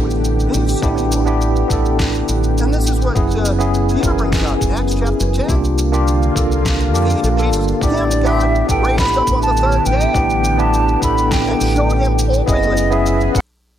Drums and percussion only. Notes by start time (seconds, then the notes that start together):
0.11 shaker
0.25 shaker
0.40 shaker
0.54 shaker
0.68 shaker
0.82 kick, shaker
0.98 shaker
1.12 shaker
1.27 shaker
1.41 shaker
1.56 shaker
1.70 kick, shaker
1.85 shaker
1.99 kick, snare, shaker
2.14 shaker
2.29 shaker
2.44 shaker
2.58 shaker
2.73 shaker
2.87 shaker
3.02 shaker
3.16 kick, shaker
3.31 shaker
3.45 shaker
3.60 shaker
3.74 shaker
3.89 shaker
4.03 kick, shaker
4.18 shaker
4.32 kick, snare, shaker
4.47 shaker
4.61 kick, shaker
4.77 shaker
4.91 shaker
5.06 shaker
5.20 shaker
5.35 shaker
5.49 kick, shaker
5.64 shaker
5.78 shaker
5.94 shaker
6.08 shaker
6.23 shaker
6.36 kick, shaker
6.52 shaker
6.65 kick, snare, shaker
6.81 shaker
6.95 shaker
7.10 shaker
7.24 shaker
7.39 shaker
7.53 shaker
7.68 shaker
7.81 kick, shaker
7.97 shaker
8.11 shaker
8.26 shaker
8.40 shaker
8.55 shaker
8.69 kick, shaker
8.84 shaker
8.98 kick, snare, shaker
9.13 shaker
9.27 kick, shaker
9.42 shaker
9.57 shaker
9.72 shaker
9.86 shaker
10.01 shaker
10.14 kick, shaker
10.30 shaker
10.44 shaker
10.59 shaker
10.74 shaker
10.88 shaker
11.02 kick, shaker
11.18 shaker
11.31 kick, snare, shaker
11.47 shaker
11.61 shaker
11.76 shaker
11.90 shaker
12.05 shaker
12.19 shaker
12.34 shaker
12.48 kick, shaker
12.63 shaker
12.77 shaker
12.92 shaker
13.06 shaker
13.21 shaker
13.35 kick, shaker